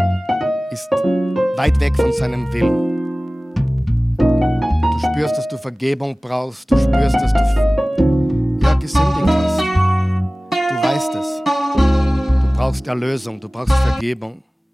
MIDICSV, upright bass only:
0, 0, Header, 1, 2, 480
1, 0, Start_track
1, 0, Key_signature, -5, "major"
1, 0, Tempo, 631579
1, 1268, Time_signature, 4, 2, 24, 8
1, 10646, End_track
2, 0, Start_track
2, 0, Title_t, "Upright bass"
2, 0, Program_c, 0, 32
2, 0, Note_on_c, 0, 42, 103
2, 97, Note_off_c, 0, 42, 0
2, 1263, Note_on_c, 0, 37, 96
2, 1557, Note_off_c, 0, 37, 0
2, 1654, Note_on_c, 0, 36, 86
2, 2016, Note_off_c, 0, 36, 0
2, 2707, Note_on_c, 0, 36, 104
2, 2889, Note_off_c, 0, 36, 0
2, 2943, Note_on_c, 0, 34, 85
2, 3126, Note_off_c, 0, 34, 0
2, 3190, Note_on_c, 0, 35, 103
2, 3481, Note_off_c, 0, 35, 0
2, 3575, Note_on_c, 0, 39, 84
2, 3937, Note_off_c, 0, 39, 0
2, 5106, Note_on_c, 0, 34, 89
2, 5399, Note_off_c, 0, 34, 0
2, 5495, Note_on_c, 0, 32, 95
2, 5857, Note_off_c, 0, 32, 0
2, 6065, Note_on_c, 0, 37, 101
2, 6247, Note_off_c, 0, 37, 0
2, 6306, Note_on_c, 0, 34, 86
2, 6488, Note_off_c, 0, 34, 0
2, 6546, Note_on_c, 0, 36, 105
2, 6658, Note_off_c, 0, 36, 0
2, 6789, Note_on_c, 0, 37, 87
2, 6900, Note_off_c, 0, 37, 0
2, 6933, Note_on_c, 0, 38, 81
2, 7004, Note_off_c, 0, 38, 0
2, 7027, Note_on_c, 0, 39, 85
2, 7319, Note_off_c, 0, 39, 0
2, 7410, Note_on_c, 0, 42, 95
2, 7774, Note_off_c, 0, 42, 0
2, 8947, Note_on_c, 0, 37, 93
2, 9240, Note_off_c, 0, 37, 0
2, 9332, Note_on_c, 0, 36, 96
2, 9695, Note_off_c, 0, 36, 0
2, 10388, Note_on_c, 0, 36, 93
2, 10569, Note_off_c, 0, 36, 0
2, 10646, End_track
0, 0, End_of_file